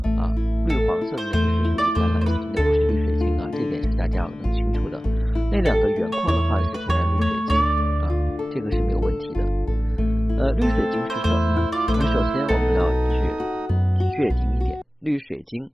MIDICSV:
0, 0, Header, 1, 5, 480
1, 0, Start_track
1, 0, Key_signature, 0, "minor"
1, 0, Tempo, 630915
1, 36, Time_signature, 4, 2, 24, 8
1, 2915, Tempo, 609756
1, 6275, Tempo, 628272
1, 9635, Tempo, 602410
1, 11484, End_track
2, 0, Start_track
2, 0, Title_t, "Mandolin"
2, 0, Program_c, 0, 25
2, 532, Note_on_c, 0, 69, 69
2, 894, Note_on_c, 0, 72, 74
2, 904, Note_off_c, 0, 69, 0
2, 1005, Note_off_c, 0, 72, 0
2, 1013, Note_on_c, 0, 72, 79
2, 1353, Note_off_c, 0, 72, 0
2, 1356, Note_on_c, 0, 74, 75
2, 1475, Note_off_c, 0, 74, 0
2, 1484, Note_on_c, 0, 72, 77
2, 1661, Note_off_c, 0, 72, 0
2, 1684, Note_on_c, 0, 72, 59
2, 1719, Note_off_c, 0, 72, 0
2, 1722, Note_on_c, 0, 71, 70
2, 1786, Note_off_c, 0, 71, 0
2, 1952, Note_on_c, 0, 69, 70
2, 2876, Note_off_c, 0, 69, 0
2, 4351, Note_on_c, 0, 69, 76
2, 4719, Note_on_c, 0, 73, 74
2, 4723, Note_off_c, 0, 69, 0
2, 4836, Note_off_c, 0, 73, 0
2, 4846, Note_on_c, 0, 73, 77
2, 5204, Note_off_c, 0, 73, 0
2, 5207, Note_on_c, 0, 71, 69
2, 5325, Note_off_c, 0, 71, 0
2, 5328, Note_on_c, 0, 73, 81
2, 5569, Note_off_c, 0, 73, 0
2, 5579, Note_on_c, 0, 73, 76
2, 5797, Note_off_c, 0, 73, 0
2, 5800, Note_on_c, 0, 74, 80
2, 6720, Note_off_c, 0, 74, 0
2, 8197, Note_on_c, 0, 69, 66
2, 8532, Note_off_c, 0, 69, 0
2, 8566, Note_on_c, 0, 72, 70
2, 8665, Note_off_c, 0, 72, 0
2, 8674, Note_on_c, 0, 72, 81
2, 9012, Note_off_c, 0, 72, 0
2, 9044, Note_on_c, 0, 74, 75
2, 9161, Note_off_c, 0, 74, 0
2, 9164, Note_on_c, 0, 72, 78
2, 9207, Note_off_c, 0, 72, 0
2, 9210, Note_on_c, 0, 71, 71
2, 9256, Note_off_c, 0, 71, 0
2, 9260, Note_on_c, 0, 72, 76
2, 9626, Note_on_c, 0, 69, 65
2, 9642, Note_off_c, 0, 72, 0
2, 10552, Note_off_c, 0, 69, 0
2, 11484, End_track
3, 0, Start_track
3, 0, Title_t, "Accordion"
3, 0, Program_c, 1, 21
3, 8193, Note_on_c, 1, 60, 57
3, 8530, Note_off_c, 1, 60, 0
3, 8562, Note_on_c, 1, 64, 66
3, 8671, Note_off_c, 1, 64, 0
3, 8692, Note_on_c, 1, 64, 64
3, 9021, Note_off_c, 1, 64, 0
3, 9054, Note_on_c, 1, 65, 66
3, 9159, Note_off_c, 1, 65, 0
3, 9164, Note_on_c, 1, 64, 68
3, 9211, Note_off_c, 1, 64, 0
3, 9227, Note_on_c, 1, 62, 58
3, 9270, Note_off_c, 1, 62, 0
3, 9277, Note_on_c, 1, 64, 75
3, 9614, Note_off_c, 1, 64, 0
3, 9631, Note_on_c, 1, 63, 61
3, 10555, Note_off_c, 1, 63, 0
3, 11484, End_track
4, 0, Start_track
4, 0, Title_t, "Nylon-string guitar"
4, 0, Program_c, 2, 24
4, 29, Note_on_c, 2, 57, 50
4, 278, Note_on_c, 2, 64, 38
4, 517, Note_off_c, 2, 57, 0
4, 518, Note_off_c, 2, 64, 0
4, 527, Note_on_c, 2, 57, 46
4, 763, Note_off_c, 2, 57, 0
4, 771, Note_on_c, 2, 64, 45
4, 1004, Note_off_c, 2, 64, 0
4, 1013, Note_on_c, 2, 57, 51
4, 1245, Note_off_c, 2, 57, 0
4, 1252, Note_on_c, 2, 64, 47
4, 1485, Note_off_c, 2, 64, 0
4, 1490, Note_on_c, 2, 57, 49
4, 1722, Note_off_c, 2, 57, 0
4, 1731, Note_on_c, 2, 64, 44
4, 1959, Note_off_c, 2, 64, 0
4, 1971, Note_on_c, 2, 50, 59
4, 2199, Note_on_c, 2, 57, 46
4, 2431, Note_off_c, 2, 57, 0
4, 2439, Note_on_c, 2, 65, 50
4, 2671, Note_off_c, 2, 65, 0
4, 2673, Note_off_c, 2, 50, 0
4, 2682, Note_on_c, 2, 50, 56
4, 2909, Note_off_c, 2, 50, 0
4, 2917, Note_on_c, 2, 57, 57
4, 3147, Note_on_c, 2, 50, 52
4, 3150, Note_off_c, 2, 57, 0
4, 3384, Note_off_c, 2, 50, 0
4, 3393, Note_on_c, 2, 65, 47
4, 3626, Note_off_c, 2, 65, 0
4, 3630, Note_on_c, 2, 50, 52
4, 3864, Note_off_c, 2, 50, 0
4, 3867, Note_on_c, 2, 57, 59
4, 4113, Note_on_c, 2, 64, 49
4, 4345, Note_off_c, 2, 64, 0
4, 4348, Note_on_c, 2, 67, 50
4, 4582, Note_off_c, 2, 57, 0
4, 4583, Note_off_c, 2, 67, 0
4, 4591, Note_on_c, 2, 57, 52
4, 4825, Note_off_c, 2, 57, 0
4, 4838, Note_on_c, 2, 64, 56
4, 5069, Note_off_c, 2, 64, 0
4, 5081, Note_on_c, 2, 57, 47
4, 5312, Note_off_c, 2, 57, 0
4, 5319, Note_on_c, 2, 67, 44
4, 5550, Note_off_c, 2, 67, 0
4, 5550, Note_on_c, 2, 57, 46
4, 5785, Note_off_c, 2, 57, 0
4, 5786, Note_on_c, 2, 50, 54
4, 6020, Note_on_c, 2, 57, 42
4, 6259, Note_off_c, 2, 57, 0
4, 6272, Note_on_c, 2, 65, 45
4, 6493, Note_off_c, 2, 65, 0
4, 6496, Note_on_c, 2, 69, 46
4, 6734, Note_off_c, 2, 69, 0
4, 6749, Note_on_c, 2, 65, 46
4, 6978, Note_off_c, 2, 65, 0
4, 6981, Note_on_c, 2, 69, 44
4, 7221, Note_off_c, 2, 69, 0
4, 7228, Note_on_c, 2, 65, 41
4, 7465, Note_off_c, 2, 65, 0
4, 7478, Note_on_c, 2, 69, 38
4, 7678, Note_off_c, 2, 50, 0
4, 7707, Note_off_c, 2, 69, 0
4, 7713, Note_on_c, 2, 57, 53
4, 7952, Note_on_c, 2, 64, 41
4, 8182, Note_off_c, 2, 57, 0
4, 8185, Note_off_c, 2, 64, 0
4, 8192, Note_on_c, 2, 57, 43
4, 8427, Note_off_c, 2, 57, 0
4, 8438, Note_on_c, 2, 64, 48
4, 8670, Note_off_c, 2, 64, 0
4, 8672, Note_on_c, 2, 57, 52
4, 8907, Note_off_c, 2, 57, 0
4, 8921, Note_on_c, 2, 64, 48
4, 9154, Note_off_c, 2, 64, 0
4, 9166, Note_on_c, 2, 57, 46
4, 9395, Note_off_c, 2, 57, 0
4, 9399, Note_on_c, 2, 64, 44
4, 9627, Note_off_c, 2, 64, 0
4, 9636, Note_on_c, 2, 59, 61
4, 9874, Note_on_c, 2, 66, 47
4, 10103, Note_off_c, 2, 59, 0
4, 10105, Note_off_c, 2, 66, 0
4, 10113, Note_on_c, 2, 59, 47
4, 10343, Note_off_c, 2, 59, 0
4, 10352, Note_on_c, 2, 66, 54
4, 10583, Note_off_c, 2, 66, 0
4, 10587, Note_on_c, 2, 59, 50
4, 10822, Note_off_c, 2, 59, 0
4, 10834, Note_on_c, 2, 66, 50
4, 11067, Note_off_c, 2, 66, 0
4, 11072, Note_on_c, 2, 59, 49
4, 11307, Note_off_c, 2, 59, 0
4, 11314, Note_on_c, 2, 66, 46
4, 11484, Note_off_c, 2, 66, 0
4, 11484, End_track
5, 0, Start_track
5, 0, Title_t, "Analog synth bass"
5, 0, Program_c, 3, 38
5, 38, Note_on_c, 3, 33, 99
5, 671, Note_off_c, 3, 33, 0
5, 1015, Note_on_c, 3, 40, 88
5, 1326, Note_off_c, 3, 40, 0
5, 1492, Note_on_c, 3, 40, 87
5, 1800, Note_off_c, 3, 40, 0
5, 1963, Note_on_c, 3, 38, 97
5, 2580, Note_off_c, 3, 38, 0
5, 2913, Note_on_c, 3, 33, 89
5, 3226, Note_off_c, 3, 33, 0
5, 3399, Note_on_c, 3, 33, 97
5, 3708, Note_off_c, 3, 33, 0
5, 3874, Note_on_c, 3, 33, 98
5, 4498, Note_off_c, 3, 33, 0
5, 4838, Note_on_c, 3, 40, 90
5, 5150, Note_off_c, 3, 40, 0
5, 5321, Note_on_c, 3, 40, 86
5, 5631, Note_off_c, 3, 40, 0
5, 5802, Note_on_c, 3, 38, 94
5, 6424, Note_off_c, 3, 38, 0
5, 6747, Note_on_c, 3, 33, 86
5, 7062, Note_off_c, 3, 33, 0
5, 7233, Note_on_c, 3, 31, 74
5, 7450, Note_off_c, 3, 31, 0
5, 7477, Note_on_c, 3, 33, 77
5, 7691, Note_off_c, 3, 33, 0
5, 7711, Note_on_c, 3, 33, 102
5, 8337, Note_off_c, 3, 33, 0
5, 8680, Note_on_c, 3, 40, 81
5, 8992, Note_off_c, 3, 40, 0
5, 9161, Note_on_c, 3, 34, 84
5, 9469, Note_off_c, 3, 34, 0
5, 9635, Note_on_c, 3, 35, 100
5, 10255, Note_off_c, 3, 35, 0
5, 10590, Note_on_c, 3, 42, 83
5, 10904, Note_off_c, 3, 42, 0
5, 11071, Note_on_c, 3, 35, 91
5, 11384, Note_off_c, 3, 35, 0
5, 11484, End_track
0, 0, End_of_file